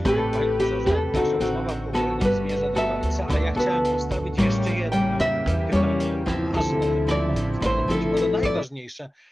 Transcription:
<<
  \new Staff \with { instrumentName = "Nylon-string guitar" } { \time 4/4 \key a \phrygian \tempo 4 = 111 a'4 g'8 a'4. r4 | b'4 e''4 d''8 b'4 r8 | cis''4 g''8 e''4 cis''4 r8 | a'4 d''4 c''8 a'4 d''8 | }
  \new Staff \with { instrumentName = "Nylon-string guitar" } { \time 4/4 \key a \phrygian << { <c' g' b'>4 <c' g' b'>4 <c' ees' fis'>8 <c' ees' fis'>4 <b fis' a'>8~ | <b fis' a'>4 <b fis' a'>4. <b fis' a'>4. | <g bes cis'>8 r8 <g bes cis'>4. <g bes cis'>4 <f c' e'>8~ | <f c' e'>4 <f c' e'>4 r8 <f c' e'>4. | } \\ { a2 d2 | g2 d2 | a,2 e2 | d2 a,2 | } >> }
  \new Staff \with { instrumentName = "Analog synth pad" } { \time 4/4 \key a \phrygian << { g'2 fis'2~ | fis'1 | g'1 | e'1 | } \\ { <c b'>2 c'2 | <b, a>1 | <cis bes>1 | <c f>1 | } >> }
  \new Staff \with { instrumentName = "Upright bass" } { \clef bass \time 4/4 \key a \phrygian a,,4. e,8 d,8 a,,4. | g,,4. d,8 d,8 d,4. | a,,4. e,8 e,8 e,4. | d,4. a,,8 a,,8 a,,4. | }
  \new DrumStaff \with { instrumentName = "Drums" } \drummode { \time 4/4 <hh bd ss>8 hh8 hh8 <hh bd ss>8 <hh bd>8 hh8 hh8 <hh ss>8 | <hh bd>8 hh8 <hh ss>8 hh8 <hh bd ss>8 hh8 hh8 <hh bd>8 | <hh bd ss>8 hh8 hh8 <hh ss>8 <hh bd>8 hh8 hh8 <hh bd ss>8 | <hh bd>8 hh8 <hh ss>8 hh8 <hh bd ss>8 hh8 hh8 <hh bd>8 | }
>>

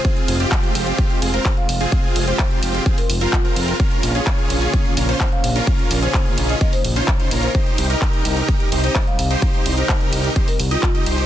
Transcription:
<<
  \new Staff \with { instrumentName = "Marimba" } { \time 4/4 \key f \minor \tempo 4 = 128 c''4~ c''16 r4. c''8 f''16 r8 | r8. c''8 r4 bes'8 f'16 r4 | r2 r8. c''8 f''16 f''16 r16 | r8. c''8 r8 ees''16 ees''16 c''8 r4 c''16 |
r2 r8. c''8 f''16 f''16 r16 | r8. c''8 r4 bes'8 f'16 f'16 r8. | }
  \new Staff \with { instrumentName = "Supersaw synth" } { \time 4/4 \key f \minor <c' f'>8. <c' f' g'>4.~ <c' f' g'>16 <c' f' aes'>16 <c' f' bes'>8 r8 <c' f' aes'>16~ | <c' f' aes'>8. <c' f' g'>4~ <c' f' g'>16 <c' f' aes'>16 r8 <c' f' bes'>16 r16 <c' f' bes'>8. | <des' bes'>8. <des' f' aes'>4.~ <des' f' aes'>16 <des' f' bes'>16 <des' f' c''>8 r8 <des' f' bes'>16~ | <des' f' bes'>8. <des' f' aes'>4~ <des' f' aes'>16 bes'16 r8 <des' f' c''>16 r16 <des' f' c''>16 <des' f' bes'>8 |
g'8. <ees' g' bes'>4.~ <ees' g' bes'>16 <ees' g' c''>16 <ees' g' ees''>8 r8 <ees' g' c''>16~ | <ees' g' c''>8. <ees' g' bes'>4~ <ees' g' bes'>16 <ees' g' c''>16 r8 <ees' g' ees''>16 r16 <ees' g' ees''>16 <ees' g' c''>8 | }
  \new Staff \with { instrumentName = "Analog synth pad" } { \clef bass \time 4/4 \key f \minor << { f'1~ | f'1~ | f'1 | ees'1~ |
ees'1~ | ees'1 | } \\ { <c aes>1~ | <c aes>1 | <des bes>1~ | <des bes>1 |
<c g>1~ | <c g>1 | } >> }
  \new Staff \with { instrumentName = "Analog synth bass" } { \clef bass \time 4/4 \key f \minor r8 f,,8 r8 f,,8 r8 f,,8 r8 f,,8 | r8 f,,8 r8 f,,8 r8 f,,8 r8 f,,8 | r8 bes,,8 r8 bes,,8 r8 bes,,8 r8 bes,,8 | r8 bes,,8 r8 bes,,8 r8 bes,,8 r8 bes,,8 |
r8 c,8 r8 c,8 r8 c,8 r8 c,8 | r8 c,8 r8 c,8 r8 c,8 r8 c,8 | }
  \new DrumStaff \with { instrumentName = "Drums" } \drummode { \time 4/4 <hh bd>16 hh16 <hho cymr>16 hh16 <hc hh bd>16 hh16 <hho cymr>16 hh16 <hh bd>16 hh16 <hho cymr>16 hh16 <hc hh bd>16 hh16 <hho cymr>16 hh16 | <hh bd>16 hh16 <hho cymr>16 hh16 <hc hh bd>16 hh16 <hho cymr>16 hh16 <hh bd>16 hho16 <hho cymr>16 hh16 <hc hh bd>16 hh16 <hho cymr>16 hh16 | <hh bd>16 hh16 <hho cymr>16 hh16 <hc hh bd>16 hh16 <hho cymr>16 hh16 <hh bd>16 hh16 <hho cymr>16 hh16 <hc hh bd>16 hh16 <hho cymr>16 hh16 | <hh bd>16 hh16 <hho cymr>16 hh16 <hc hh bd>16 hh16 <hho cymr>16 hh16 <hh bd>16 hho16 <hho cymr>16 hh16 <hc hh bd>16 hh16 <hho cymr>16 hh16 |
<hh bd>16 hh16 <hho cymr>16 hh16 <hc hh bd>16 hh16 <hho cymr>16 hh16 <hh bd>16 hh16 <hho cymr>16 hh16 <hc hh bd>16 hh16 <hho cymr>16 hh16 | <hh bd>16 hh16 <hho cymr>16 hh16 <hc hh bd>16 hh16 <hho cymr>16 hh16 <hh bd>16 hho16 <hho cymr>16 hh16 <hc hh bd>16 hh16 <hho cymr>16 hh16 | }
>>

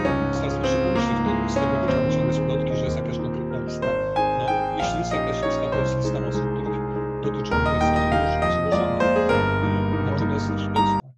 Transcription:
\new Staff \with { instrumentName = "Grand piano" } { \time 6/8 \key aes \major \tempo 4. = 67 << { des'4 c'8 bes8 aes8 des'8 | c'2~ c'8 r8 | c''8 aes''8 g''8 f''8 ees''8 des''8 | c''2~ c''8 r8 |
bes'16 ees''16 g''16 ees''16 f''8 ees''8 d''8 c''16 aes'16 | bes'2~ bes'8 bes''8 | } \\ { des,16 aes,16 f'16 aes'16 des''16 f''16 des,16 aes,16 fes'16 aes'16 des''16 fes''16 | <ees,, ees,>16 ees16 ees'16 aes'16 c''16 ees''16 ees,16 bes,16 ees'16 g'16 bes'16 ees''16 | aes,,8 <c' ees' aes'>8 <c' ees' aes'>8 bes,,8 <des' ees' g'>8 <des' ees' g'>8 | c,8 <aes ees' aes'>8 <aes ees' aes'>8 <aes ees' aes'>8 <aes ees' aes'>8 <aes ees' aes'>8 |
<ees,, ees,>8 <bes ees' g'>8 <bes ees' g'>8 f,8 <aes bes f'>8 <aes bes f'>8 | <g,, g,>8 <g bes ees'>8 <g bes ees'>8 <g bes ees'>8 <g bes ees'>8 <g bes ees'>8 | } >> }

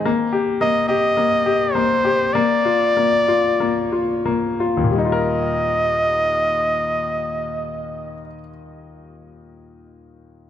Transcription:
<<
  \new Staff \with { instrumentName = "Flugelhorn" } { \time 4/4 \key ees \major \tempo 4 = 43 r8 ees''16 ees''8. c''8 d''4. r8 | ees''1 | }
  \new Staff \with { instrumentName = "Grand piano" } { \time 4/4 \key ees \major bes16 g'16 bes16 g'16 bes16 g'16 bes16 g'16 bes16 f'16 bes16 f'16 bes16 f'16 bes16 f'16 | <ees, bes, g ees' f' bes'>1 | }
>>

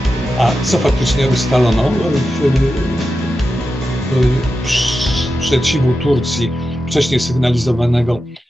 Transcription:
<<
  \new Staff \with { instrumentName = "Distorted electric guitar" } { \clef bass \time 4/4 \key e \major \tempo 4 = 144 <b, dis fis b dis'>8 <b, dis fis b dis'>8 <b, dis fis b dis'>8 <b, dis fis b dis'>8 <b, dis fis b dis'>8 <b, dis fis b dis'>8 <b, dis fis b dis'>8 <b, dis fis b dis'>8 | r1 | r1 | r1 |
r1 | }
  \new Staff \with { instrumentName = "Overdriven electric guitar" } { \clef bass \time 4/4 \key e \major <b, dis fis b dis'>8 <b, dis fis b dis'>8 <b, dis fis b dis'>8 <b, dis fis b dis'>8 <b, dis fis b dis'>8 <b, dis fis b dis'>8 <b, dis fis b dis'>8 <b, dis fis b dis'>8 | <a, e a cis' e'>8 <a, e a cis' e'>8 <a, e a cis' e'>8 <a, e a cis' e'>8 <a, e a cis' e'>8 <a, e a cis' e'>8 <a, e a cis' e'>8 <a, e a cis' e'>8 | <b, dis fis b dis'>8 <b, dis fis b dis'>8 <b, dis fis b dis'>8 <b, dis fis b dis'>8 <b, dis fis b dis'>8 <b, dis fis b dis'>8 <b, dis fis b dis'>8 <b, dis fis b dis'>8 | <e b e' gis'>1~ |
<e b e' gis'>1 | }
  \new Staff \with { instrumentName = "Fingered electric bass" } { \clef bass \time 4/4 \key e \major b,,8 b,,4 fis,8 b,,8 b,,4. | a,,8 e,4. a,,8 e,4. | b,,8 b,,4 fis,8 b,,8 b,,4. | e,,1~ |
e,,1 | }
  \new DrumStaff \with { instrumentName = "Drums" } \drummode { \time 4/4 <hho bd>8 hho8 <hho sn>8 <hho sn>8 <hho bd>8 <hho bd>8 <hho sn>8 hho8 | <hho bd>8 hho8 <hho sn>8 hho8 <hho bd>8 <hho bd>8 <hho sn>8 hho8 | <hho bd>8 hho8 <hho ss>8 hho8 <hho bd>8 <hho bd>8 <hho ss>8 hho8 | <cymc bd tomfh>4 r4 r4 r4 |
r4 r4 r4 r4 | }
>>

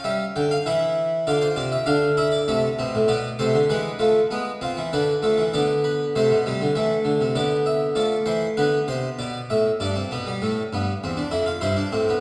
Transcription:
<<
  \new Staff \with { instrumentName = "Harpsichord" } { \time 4/4 \key d \minor \tempo 4 = 98 e''8 g''16 f''16 e''4 d''16 c''16 d''16 e''16 f''8 e''16 d''16 | e''4 d''8 c''8 b'2 | b'4 d''8 b'8 c''2 | d''8 e''8 d''8 c''8 b'8 c''8 d''8 e''8 |
d''2. c''4 | }
  \new Staff \with { instrumentName = "Harpsichord" } { \clef bass \time 4/4 \key d \minor << { cis'4 e'4 f'4 d'8 e'8 | a8 c'8 b8 a8 gis8 a8 b8 c'8 | d'8 a8 b4 a8 g8 a4 | b4 a4 b2 |
d'16 c'16 b16 g16 a8 b8 c'16 d'16 e'16 f'16 e'16 d'16 c'16 b16 | } \\ { g8 d8 e4 d8 c8 d4 | c8 b,16 a,16 b,8 c16 d16 e8 f8 gis8 f16 e16 | d8 f16 e16 d4 c16 b,16 c16 d16 e8 d16 c16 | d4 f8 e8 d8 c8 b,8 a,8 |
g,8 b,8 a,8 g,8 e,8 f,8 g,8 a,8 | } >> }
>>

